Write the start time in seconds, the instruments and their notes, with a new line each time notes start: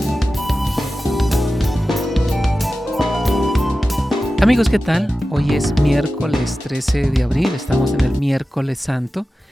Already playing: slap bass C#2, fm electric piano A#3 D4 F4 G4
0.08 closed hi-hat
0.21 kick, closed hi-hat
0.37 closed hi-hat
0.49 slap bass C2, kick, closed hi-hat
0.64 closed hi-hat
0.77 slap bass C3, snare
0.92 closed hi-hat
1.05 slap bass C2, fm electric piano A#3 D4 F4 G4, closed hi-hat
1.20 slap bass A1, kick, closed hi-hat
1.33 slap bass A#1, fm electric piano C4 D#4 F4 G#4, kick, closed hi-hat
1.48 closed hi-hat
1.61 kick, closed hi-hat
1.75 slap bass G#1, closed hi-hat
1.88 fm electric piano C4 D#4 F4 A#4, snare
2.03 closed hi-hat
2.16 slap bass A#1, kick, open hi-hat
2.31 closed hi-hat
2.44 slap bass G#1, kick, closed hi-hat
2.59 closed hi-hat
2.72 fm electric piano A#4, closed hi-hat
2.86 fm electric piano D#4 C5, closed hi-hat
2.99 slap bass A#1, fm electric piano G4 D#5, snare
3.14 fm electric piano G#4 F5, closed hi-hat
3.27 slap bass C2, fm electric piano A#3 D4 F4 G4, kick, closed hi-hat
3.43 closed hi-hat
3.55 slap bass C2, kick, closed hi-hat
3.69 closed hi-hat
3.83 kick, closed hi-hat
3.98 slap bass C2, closed hi-hat
4.10 fm electric piano A#3 D4 F4 G4, snare
4.25 closed hi-hat
4.38 slap bass C#2, kick, closed hi-hat
4.53 closed hi-hat
4.66 slap bass C2, kick, closed hi-hat
4.81 closed hi-hat
4.94 slap bass A#2, closed hi-hat
5.09 slap bass A#1, closed hi-hat
5.22 high tom
5.36 slap bass F1, mid tom
5.49 slap bass G1, fm electric piano A#3 D4 F4 G4, mid tom
5.64 slap bass A1, floor tom
5.77 slap bass A#1, fm electric piano C4 D#4 F4 G#4, kick, closed hi-hat
5.92 closed hi-hat
6.05 closed hi-hat
6.20 slap bass A#2, closed hi-hat
6.33 slap bass A#1, snare
6.47 closed hi-hat
6.60 closed hi-hat
6.75 closed hi-hat
6.88 kick, closed hi-hat
7.03 slap bass G#1, closed hi-hat
7.16 kick, closed hi-hat
7.31 slap bass A#1, closed hi-hat
7.45 snare
7.58 closed hi-hat
7.71 slap bass C2, fm electric piano A#3 D4 F4 G4, closed hi-hat
7.87 closed hi-hat
7.99 slap bass C2, kick, closed hi-hat
8.14 closed hi-hat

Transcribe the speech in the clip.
Amigos, ¿qué tal? Hoy es miércoles 13 de abril, estamos en el miércoles santo